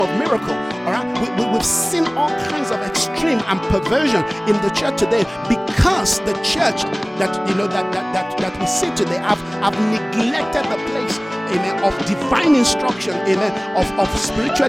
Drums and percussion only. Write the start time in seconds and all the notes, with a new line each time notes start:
0.03 closed hi-hat
0.25 cross-stick, closed hi-hat
0.48 closed hi-hat
0.71 kick, closed hi-hat
0.93 closed hi-hat
1.15 cross-stick, closed hi-hat
1.38 kick, closed hi-hat
1.60 kick, closed hi-hat
1.83 closed hi-hat
2.05 cross-stick, closed hi-hat
2.28 closed hi-hat
2.49 kick, closed hi-hat
2.72 kick, closed hi-hat
2.95 cross-stick, closed hi-hat
3.17 kick, closed hi-hat
3.39 kick, closed hi-hat
3.63 closed hi-hat
3.85 cross-stick, closed hi-hat
4.08 closed hi-hat
4.31 kick, closed hi-hat
4.54 closed hi-hat
4.76 cross-stick, closed hi-hat
4.99 kick, closed hi-hat
5.22 kick, closed hi-hat
5.45 closed hi-hat
5.68 snare, closed hi-hat
5.90 closed hi-hat
6.13 kick, closed hi-hat
6.35 kick, closed hi-hat
6.48 snare
6.58 high tom
6.69 mid tom
6.81 mid tom
6.93 snare
7.03 kick, closed hi-hat
7.15 snare
7.26 closed hi-hat
7.48 snare, closed hi-hat
7.71 closed hi-hat
7.93 kick, closed hi-hat
8.16 closed hi-hat
8.38 snare, closed hi-hat
8.61 kick, closed hi-hat
8.74 snare
8.83 kick, closed hi-hat
8.96 snare
9.06 closed hi-hat
9.29 snare, closed hi-hat
9.52 closed hi-hat
9.73 kick, closed hi-hat
9.96 kick, closed hi-hat
10.19 snare, closed hi-hat
10.42 kick, closed hi-hat
10.64 kick, closed hi-hat
10.77 snare
10.87 closed hi-hat
11.09 snare, closed hi-hat
11.32 closed hi-hat
11.54 kick, closed hi-hat
11.78 closed hi-hat
11.90 snare
11.99 snare, closed hi-hat
12.21 kick, closed hi-hat
12.34 snare
12.43 kick, closed hi-hat
12.66 closed hi-hat
12.88 snare, closed hi-hat
13.11 closed hi-hat
13.34 kick, closed hi-hat
13.57 kick, closed hi-hat
13.80 snare
14.03 snare
14.15 snare
14.24 kick, crash
14.47 kick